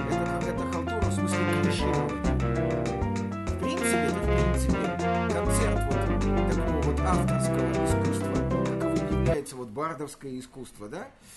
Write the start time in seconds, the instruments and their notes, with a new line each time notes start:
Already playing: upright bass A#1, trombone section A#2 C#3
0.11 grand piano F3 F4 F5, high conga, maracas
0.26 high conga, high timbale, maracas
0.41 grand piano A#3 A#4 A#5, high conga, high timbale, low timbale, maracas
0.56 upright bass F2, grand piano C4 C5 C6, high conga, maracas
0.73 high conga, high timbale, maracas
0.87 grand piano F4 F5 F6, high conga, maracas
1.02 upright bass G2, high conga, high timbale, low timbale, maracas
1.17 grand piano D4 D5 D6, high conga, maracas
1.32 trombone section D3 F3, high conga, high timbale, maracas
1.48 grand piano F3 F4 F5, maracas
1.63 trombone section B2 D3, high conga, high timbale, low timbale, maracas
1.78 upright bass D2, trombone section B2 D3, grand piano B3 B4 B5, maracas
1.94 high conga, low conga, high timbale, maracas
2.09 grand piano D4 D5 D6, high conga, high timbale, maracas
2.24 upright bass C2, trombone section G2 C3, high conga, low timbale, maracas
2.39 trombone section G2 A#2, grand piano E4 E5 E6, high conga, high timbale, maracas
2.55 grand piano E3 E4 E5, high conga, maracas
2.71 high conga, high timbale, maracas
2.86 grand piano G3 G4 G5, high conga, high timbale, low timbale, maracas
3.01 upright bass G2, grand piano A#3 A#4 A#5, high conga, maracas
3.16 high conga, high timbale, maracas
3.31 grand piano E4 E5 E6, high conga, maracas
3.47 upright bass F2, high conga, high timbale, low timbale, maracas
3.63 grand piano C4 C5 C6, high conga, maracas
3.77 trombone section F3, high bongo, high conga, high timbale, maracas
3.81 trombone section A#3
3.93 grand piano F3 F4 F5, high bongo, high conga, maracas
4.08 trombone section F3 G#3, high bongo, high conga, high timbale, low timbale, maracas
4.23 upright bass C2, grand piano G#3 G#4 G#5, maracas
4.27 trombone section F3 G#3
4.38 high bongo, high conga, low conga, high timbale, maracas
4.53 grand piano C4 C5 C6, high bongo, high conga, high timbale, maracas
4.68 upright bass F2, trombone section D#3 G3, high bongo, low bongo, high conga, low timbale, maracas
4.84 trombone section C#3 F3, grand piano F4 F5 F6, high bongo, high conga, high timbale, maracas
4.99 grand piano F3 F4 F5, trombone section F3 A#3, high bongo, maracas
5.15 high bongo, high conga, high timbale, maracas
5.30 trombone section F3 G#3, grand piano G#3 G#4 G#5, high bongo, high conga, high timbale, low timbale, maracas
5.45 upright bass G#1, trombone section F3 G#3, grand piano C#4 C#5 C#6, high conga, maracas
5.60 high bongo, high conga, high timbale, maracas
5.76 grand piano F4 F5 F6, high bongo, high conga, maracas
5.91 upright bass G1, trombone section C#3 G3, high bongo, low bongo, high conga, high timbale, low timbale, maracas
6.05 trombone section C#3 F3, grand piano D4 D5 D6, high bongo, high conga, maracas
6.21 trombone section D3 G3, high bongo, high conga, high timbale, maracas
6.36 grand piano F3 F4 F5, high bongo, high conga, maracas
6.52 trombone section B2 E3, high bongo, high conga, high timbale, low timbale, maracas
6.67 upright bass D2, grand piano B3 B4 B5, maracas
6.83 trombone section B2 D3, high bongo, high conga, low conga, high timbale, maracas
6.98 trombone section C3 E3, grand piano D4 D5 D6, high bongo, high conga, low conga, high timbale, maracas
7.12 upright bass C2, trombone section D3 F3, high bongo, low bongo, high conga, low timbale, maracas
7.27 trombone section C3 E3, grand piano E4 E5 E6, high bongo, high conga, high timbale, maracas
7.43 grand piano E3 E4 E5, high bongo, high conga, maracas
7.59 high conga, high timbale, maracas
7.73 grand piano G3 G4 G5, high conga, high timbale, low timbale, maracas
7.89 upright bass G2, grand piano A#3 A#4 A#5, high bongo, high conga, maracas
8.05 low bongo, high timbale, maracas
8.20 trombone section C3 E3, grand piano E4 E5 E6, high conga, high timbale, maracas
8.35 upright bass C2, low bongo, high timbale, maracas
8.50 trombone section E3 G3, grand piano C4 C5 C6, low bongo, high conga, low timbale, maracas
8.65 high bongo, high conga, high timbale, maracas
8.81 grand piano E4 E5 E6, high bongo, high conga, maracas
8.96 trombone section E3 G3, high bongo, high conga, high timbale, low timbale, maracas
9.11 upright bass C2, grand piano G3 G4 G5, maracas
9.26 trombone section C3 E3, grand piano E3 E4 E5, high bongo, high conga, low conga, high timbale, maracas